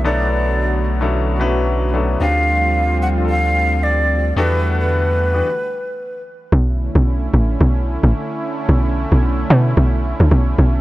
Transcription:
Already playing: B1 B2 D3 F#3 A3 B3 C#4 D4 E4 A4
0.04 B2 F#3 B3 D4 E4 F#4 A4 D5
1.01 B2 F#3 C#4 D4 E4 A4
1.40 B2 F#3 C#4 D4 E4 B4
1.94 B2 F#3 C#4 D4 E4 A4
2.20 D2 D3 F3 G3 C4 D4 F4 G4 F5
3.02 F#5
3.17 D3 C4 D4 F4 G4
3.25 A4
3.29 F5
3.83 D5
4.36 E2 D3 E3 A3 B3 D4 F#4 G4 A4 B4 F#5
4.80 B4
5.33 E3 B3 D4 F#4 G4 B4
6.52 B1 D3 A3 C#4 E4
6.95 B1
7.34 A1
7.61 B1
8.04 A1
8.69 B1
9.12 B1
9.50 B2
9.77 B1
10.20 D2
10.31 B1
10.59 B1

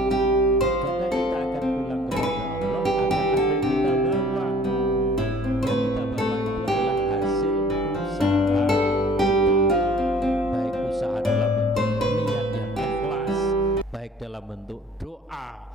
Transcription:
Already playing: C3 C4 E4
0.10 G3 G4
0.61 F3 C5
0.87 F4
1.11 C4 A4
1.61 C4
2.11 E3 B4
2.16 A4
2.23 B4
2.61 G3
2.85 G4
3.11 E3 G4
3.36 D3 A4
3.62 C3 G4
3.88 E4
4.12 G3
4.64 G3 B3
5.18 A2 E4
5.44 C4
5.63 C5
5.67 A3 B4
6.18 A3 A4
6.46 E4
6.68 E3 G4
6.97 D4
7.22 G3 E4
7.70 E3
7.94 F3
8.20 G2 D4
8.47 B3
8.69 G3 A4
9.19 G3 G4
9.47 D4
9.70 F3 F4
9.98 C4
10.22 C4
10.73 C4
11.25 A2 D5
11.76 A3 C5
12.01 B4
12.27 A3 B4
12.53 E4
12.76 E3 G4
13.27 G3 E4
13.77 E3

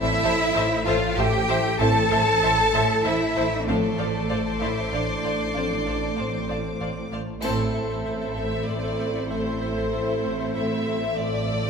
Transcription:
Already playing: A1 A2 E3 A3 C4 E4 A4 C5 E5
0.23 A1 A2 C5 E5 A5
0.54 A1 A2 C5 E5 A5
0.86 A1 A2 F4 C5 E5 F5 A5
1.17 A1 A2 G4 C5 E5 G5 A5
1.48 A1 A3 C5 E5 A5
1.79 A1 A2 E3 C4 A4 C5 E5 A5
2.10 A1 A2 C5 E5 A5
2.42 A1 A2 C5 E5 A5
2.74 A1 A2 C5 E5 A5
3.04 A1 A2 E4 C5 E5 A5
3.36 A1 A3 C5 E5 A5
3.68 A1 A2 F3 A3 C4 D4 A4 C5 D5 F5 A5 C6 D6
3.98 A1 A2 C5 D5 F5
4.29 A1 A2 C5 D5 F5
4.60 A1 A2 E4 C5 D5 E5 F5
4.92 A1 A2 D4 C5 D5 F5
5.23 A1 A3 C5 D5 F5
5.54 A1 A2 F3 C4 D4 C5 D5 F5
5.86 A1 A2 C5 D5 F5
6.17 A1 A2 C4 C5 D5 F5
6.48 A1 A2 C5 D5 F5
6.80 A1 A2 C5 D5 F5
7.12 A1 A3 C5 D5 F5
7.42 A1 A2 A3 C4 E4 A4 C5 E5, triangle
7.75 A2
8.06 A2
8.36 A2 E5
8.66 A2 D5
8.99 A3
9.30 A2 C5
9.62 A2
9.94 A2
10.24 A2
10.55 A2 E5
10.88 A3
11.17 A1 A2 A3 C4 F4 A4 C5 D5 D6 E6
11.50 A2

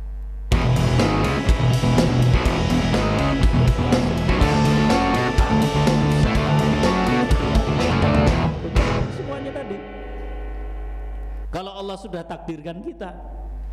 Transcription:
0.51 E1 E2 B2 B4 E5 G#5, kick, ride
0.64 E1 E2 B2
0.76 E1 E2 B2, ride
0.88 E1 E2 B2
0.98 G#1 G#2 D#3 G#3, snare, ride
1.23 C#2 C#3 G#3, ride
1.36 muted distorted electric guitar stroke, muted picked electric bass stroke
1.47 muted distorted electric guitar stroke, muted picked electric bass stroke, kick, ride
1.60 E1 E2 B2
1.70 muted distorted electric guitar stroke, muted picked electric bass stroke, ride
1.83 E1 E2 B2
1.95 E1 E2 B2, snare, ride
2.07 E1 E2 B2
2.22 ride
2.34 B1 B2 F#3, kick
2.44 E1 E2 B2, kick, ride
2.56 E1 E2 B2
2.70 E1 E2 B2, ride
2.81 E1 E2 B2
2.93 G#1 G#2 D#3 G#3, snare, ride
3.17 C#2 C#3 G#3, ride
3.30 muted distorted electric guitar stroke, muted picked electric bass stroke
3.41 muted distorted electric guitar stroke, muted picked electric bass stroke, kick, ride
3.53 E1 E2 B2
3.65 muted distorted electric guitar stroke, muted picked electric bass stroke, kick, ride
3.78 E1 E2 B2
3.90 E1 E2 B2, snare, ride
4.03 E1 E2 B2
4.17 ride
4.28 B1 B2 F#3, kick
4.39 D2 D3 A3 A4 D5 A5, kick, crash
4.53 D2 D3 A3
4.65 D2 D3 A3, ride
4.78 D2 D3 A3
4.89 F#2 F#3 C#4 F#4, snare, ride
5.14 B2 B3 F#4, ride
5.27 muted distorted electric guitar stroke, muted picked electric bass stroke
5.38 muted picked electric bass stroke, muted distorted electric guitar stroke, kick, ride
5.50 D2 D3 A3
5.62 muted picked electric bass stroke, muted distorted electric guitar stroke, ride
5.74 D2 D3 A3
5.87 D2 D3 A3, snare, ride
6.01 D2 D3 A3
6.11 ride
6.23 A2 A3 E4, kick
6.35 D2 D3 A3, kick, ride
6.48 D2 D3 A3
6.59 D2 D3 A3, ride
6.72 D2 D3 A3
6.83 F#2 F#3 C#4 F#4, snare, ride
7.07 B2 B3 F#4 A5, ride
7.20 muted distorted electric guitar stroke, muted picked electric bass stroke
7.30 F#5, muted distorted electric guitar stroke, muted picked electric bass stroke, kick, ride
7.42 D2 D3 A3 E5
7.54 muted distorted electric guitar stroke, muted picked electric bass stroke, kick, ride
7.67 D2 D3 A3
7.78 E2 E3 B3 D5, snare
7.91 F#2 F#3 C#4, high tom
8.02 D2 D3 A3 D4, mid tom
8.15 floor tom
8.26 E1 E2 B2 E3 B4 E5 G#5, kick, snare
8.75 E1 E2 B2 E3, kick, crash

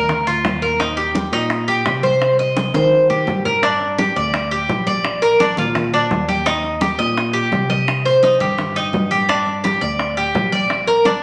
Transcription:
Already playing: D2 A#4
0.09 high bongo, high conga, low conga
0.26 D2 F4, high bongo, high conga
0.44 D#2, high bongo, low bongo, high conga
0.62 A#4, high conga
0.80 D#4, high bongo, high conga
0.97 G4, high bongo, high conga
1.15 high bongo, high conga
1.32 A#2 D#4, high bongo, high conga
1.50 high bongo, high conga
1.68 G4, high conga
1.86 C3, high bongo, low bongo, high conga
2.03 C5, high bongo, high conga
2.21 high bongo, high conga
2.39 D#5, high bongo, high conga
2.57 high bongo, high conga
2.74 D#3 C5, high bongo, high conga, low conga
2.92 high conga
3.09 G4, low bongo, high conga
3.27 G2, low bongo, high conga
3.45 A#4, low bongo, high conga
3.63 D4, high bongo, high conga
3.81 high bongo, high conga
3.98 G4, high bongo, high conga
4.16 D2 D5, high bongo, high conga
4.34 high bongo, high conga
4.51 G4, high conga
4.69 A#1, high bongo, low bongo, high conga
4.87 D5, high bongo, high conga
5.04 high bongo, high conga
5.22 A#4, high bongo, high conga
5.40 D4, high bongo, high conga
5.57 A#2 F4, high bongo, high conga, low conga
5.75 high bongo, high conga, low conga
5.93 D4, high conga
6.10 D#2, high bongo, low bongo, high conga
6.29 G4, high bongo, high conga
6.46 D#4, high bongo, high conga
6.63 high bongo, high conga
6.81 G4, high bongo, high conga
6.99 A#2 D#5, high bongo, high conga
7.17 high bongo, high conga
7.33 G4, high conga
7.52 C3, high bongo, low bongo, high conga
7.70 D#5, high bongo, high conga
7.87 high bongo, high conga
8.05 C5, high bongo, high conga
8.23 D#4, high bongo, high conga
8.40 G2 G4, high bongo, high conga, low conga
8.58 high bongo, high conga, low conga
8.76 D#4, high conga
8.93 G2, high bongo, low bongo, high conga
9.11 G4, high bongo, high conga
9.29 D4, high bongo, high conga
9.46 high bongo, high conga
9.64 G4, high bongo, high conga
9.81 D2 D5, high bongo, high conga
9.99 high bongo, high conga
10.17 G4, high conga
10.34 A#1, high bongo, low bongo, high conga
10.52 D5, high bongo, high conga
10.70 high bongo, high conga
10.87 A#4, high bongo, high conga
11.05 D4, high bongo, high conga

